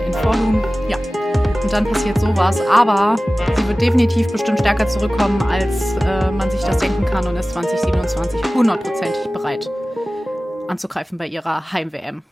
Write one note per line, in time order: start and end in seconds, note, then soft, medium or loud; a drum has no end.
0.00 0.21 F1 loud
0.00 2.73 F3 medium
0.00 2.73 C4 medium
0.00 2.73 D#4 medium
0.00 5.97 G#4 medium
0.00 0.21 C5 medium
0.13 0.52 C2 medium
0.13 0.52 G#2 medium
0.13 0.52 D#3 loud
0.13 0.32 F5 medium
0.13 closed hi-hat medium
0.23 0.52 F1 loud
0.23 0.33 A#4 medium
0.23 kick loud
0.33 0.52 G#4 medium
0.33 snare loud
0.33 clap loud
0.33 closed hi-hat medium
0.54 1.02 F1 loud
0.54 1.11 C5 medium
0.64 cross-stick medium
0.74 closed hi-hat medium
0.94 closed hi-hat soft
1.04 closed hi-hat medium
1.14 1.53 G#4 loud
1.14 1.53 D#5 loud
1.14 closed hi-hat medium
1.35 1.44 C2 loud
1.35 kick loud
1.35 closed hi-hat medium
1.45 2.13 F1 loud
1.45 kick loud
1.55 1.84 C5 medium
1.55 cross-stick medium
1.55 closed hi-hat soft
1.62 closed hi-hat medium
1.69 closed hi-hat medium
1.75 closed hi-hat medium
1.85 1.94 A#4 medium
1.95 2.14 G#4 loud
1.95 snare loud
1.95 clap loud
1.95 closed hi-hat medium
2.16 2.55 F2 loud
2.16 2.34 G#4 medium
2.16 kick loud
2.16 closed hi-hat medium
2.26 cross-stick loud
2.36 2.54 G4 loud
2.36 2.55 C#5 medium
2.36 closed hi-hat medium
2.56 2.74 G#4 medium
2.56 2.76 C5 medium
2.56 open hi-hat medium
2.77 9.21 A#3 medium
2.77 5.98 C#4 medium
2.77 5.98 F4 medium
2.77 3.15 G#4 loud
2.77 closed hi-hat medium
2.97 closed hi-hat medium
3.17 3.46 C5 medium
3.17 closed hi-hat medium
3.27 3.47 G#1 loud
3.37 3.76 C#2 loud
3.37 3.76 A#2 loud
3.37 3.76 F3 loud
3.37 3.57 D#5 medium
3.37 closed hi-hat medium
3.48 3.77 A#1 loud
3.48 3.57 A#4 medium
3.48 kick loud
3.57 3.76 G#4 medium
3.57 snare loud
3.57 clap loud
3.57 closed hi-hat medium
3.78 4.27 F2 loud
3.78 4.35 A#4 medium
3.88 cross-stick medium
3.98 closed hi-hat medium
4.18 closed hi-hat soft
4.29 closed hi-hat medium
4.39 4.77 G#4 medium
4.39 4.77 C#5 loud
4.39 closed hi-hat medium
4.59 5.37 A#1 loud
4.59 kick loud
4.59 closed hi-hat medium
4.79 5.08 C5 medium
4.79 closed hi-hat medium
5.00 closed hi-hat medium
5.10 5.19 A#4 medium
5.19 5.38 G#4 medium
5.19 snare loud
5.19 clap loud
5.19 closed hi-hat medium
5.40 5.99 A#1 loud
5.40 5.58 G#4 medium
5.40 kick medium
5.40 closed hi-hat medium
5.50 cross-stick loud
5.60 5.79 G4 medium
5.60 closed hi-hat medium
5.81 5.99 G#4 medium
5.81 closed hi-hat medium
6.01 6.20 G#1 loud
6.01 9.22 D#4 medium
6.01 6.39 G#4 loud
6.01 9.22 G#4 medium
6.01 kick loud
6.01 closed hi-hat medium
6.21 6.70 G#1 loud
6.21 kick loud
6.21 closed hi-hat medium
6.41 6.70 C5 medium
6.41 closed hi-hat medium
6.62 7.00 A#1 medium
6.62 7.00 G#2 loud
6.62 7.00 D#3 loud
6.62 6.81 F5 medium
6.62 closed hi-hat medium
6.72 7.01 G#1 loud
6.72 6.81 A#4 medium
6.72 kick loud
6.82 7.00 G#4 medium
6.82 snare loud
6.82 clap loud
6.82 closed hi-hat medium
7.02 7.51 G#1 loud
7.02 7.60 C5 medium
7.12 cross-stick medium
7.23 closed hi-hat medium
7.43 closed hi-hat soft
7.53 closed hi-hat medium
7.63 8.01 A#4 medium
7.63 8.01 D#5 loud
7.63 closed hi-hat medium
7.83 7.93 D#2 loud
7.83 kick loud
7.83 closed hi-hat medium
7.93 8.42 G#1 loud
7.93 kick loud
8.04 8.32 C5 medium
8.04 cross-stick medium
8.04 closed hi-hat soft
8.10 closed hi-hat medium
8.17 closed hi-hat medium
8.24 closed hi-hat medium
8.34 8.43 A#4 medium
8.44 8.62 G#4 medium
8.44 snare loud
8.44 clap loud
8.44 closed hi-hat medium
8.64 8.82 G#4 medium
8.64 closed hi-hat medium
8.75 cross-stick medium
8.84 9.03 G4 medium
8.84 9.04 C#5 medium
8.84 closed hi-hat medium
9.05 9.23 G#4 medium
9.05 9.24 C5 medium
9.05 open hi-hat medium
9.25 10.72 F2 medium
9.25 10.72 F3 medium
9.25 10.72 D#4 medium
9.25 9.63 G#4 loud
9.25 10.72 G#4 medium
9.66 9.94 C5 medium
9.96 10.05 A#4 medium
10.06 10.24 G#4 medium
10.26 10.72 C5 medium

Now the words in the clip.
in Forlun. Ja, und dann passiert sowas, aber sie wird definitiv bestimmt stärker zurückkommen, als äh, man sich das denken kann und ist 2027 hundertprozentig bereit anzugreifen bei ihrer Heim-WM.